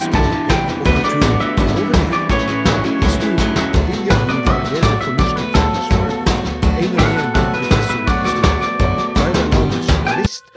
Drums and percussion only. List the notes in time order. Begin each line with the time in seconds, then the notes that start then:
0.14 kick, snare
0.22 snare
0.31 snare
0.50 kick, snare, hi-hat pedal
0.68 snare
0.85 kick, snare
0.95 snare
1.03 snare
1.21 kick, snare, hi-hat pedal
1.40 snare
1.57 kick, snare
1.67 snare
1.76 snare
1.93 kick, snare, hi-hat pedal
2.11 snare
2.29 kick, snare
2.38 snare
2.47 snare
2.65 kick, snare, hi-hat pedal
2.84 snare
3.02 kick, snare
3.11 snare
3.20 snare
3.38 kick, snare, hi-hat pedal
3.56 snare
3.74 kick, snare
3.92 snare
4.10 kick, snare, hi-hat pedal
4.28 snare
4.46 kick, snare
4.64 snare
4.74 snare
4.83 kick, snare, hi-hat pedal
5.01 snare
5.19 kick, snare
5.37 snare
5.55 kick, snare, hi-hat pedal
5.73 snare
5.90 kick, snare
6.09 snare
6.26 kick, snare, hi-hat pedal
6.44 snare
6.62 kick, snare
6.81 snare
6.99 kick, snare, hi-hat pedal
7.17 snare
7.35 kick, snare
7.53 snare
7.62 snare
7.71 kick, snare, hi-hat pedal
7.89 snare
8.07 kick, snare
8.25 snare
8.35 snare
8.44 kick, snare, hi-hat pedal
8.62 snare
8.79 kick, snare
8.98 snare
9.16 kick, snare, hi-hat pedal
9.34 snare
9.52 kick, snare
9.70 snare
9.89 kick, snare, hi-hat pedal
10.07 snare